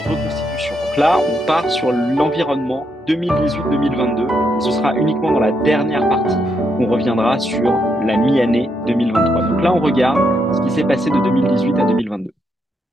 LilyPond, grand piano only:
\new Staff \with { instrumentName = "Grand piano" } { \time 3/4 \key d \major \tempo 4 = 61 << { r4. <fis' fis''>8 a''4 | <d'' d'''>4 <b' b''>4 <a' a''>8. <g' g''>16 | <fis' fis''>4 r8 <g' g''>8 <a' a''>4 | <e'' e'''>4 <cis'' cis'''>4 <b' b''>8. <a' a''>16 | } \\ { d,4 <d' fis' a'>4 <d' fis' a'>4 | \tuplet 3/2 { d,8 <a d' fis'>8 <a d' fis'>8 <a d' fis'>8 <a d' fis'>8 <a d' fis'>8 <a d' fis'>8 <a d' fis'>8 <a d' fis'>8 } | \tuplet 3/2 { fis,8 <a d'>8 <a d'>8 <a d'>8 <a d'>8 <a d'>8 <a d'>8 <a d'>8 <a d'>8 } | \tuplet 3/2 { e,8 <g b d'>8 <g b d'>8 <g b d'>8 <g b d'>8 <g b d'>8 <g b d'>8 <g b d'>8 <g b d'>8 } | } >> }